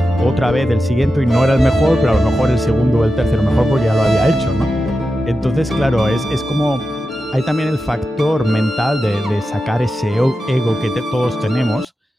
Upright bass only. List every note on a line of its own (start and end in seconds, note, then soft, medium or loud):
0.00 0.26 F2 loud
0.48 0.82 F2 medium
1.02 1.47 F2 loud
1.58 2.03 D2 loud
2.12 2.46 D2 loud
2.67 3.01 D2 loud
3.22 3.67 D2 loud
4.05 4.27 C2 medium
4.33 4.66 C2 loud
4.88 5.22 C2 loud
5.43 5.88 C2 medium
5.98 6.20 C2 medium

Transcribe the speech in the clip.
otra vez el siguiente y no era el mejor, pero a lo mejor el segundo o el tercero mejor porque ya lo había hecho, ¿no? Entonces, claro, es, es como hay también el factor mental de, sacar ese ego que todos tenemos,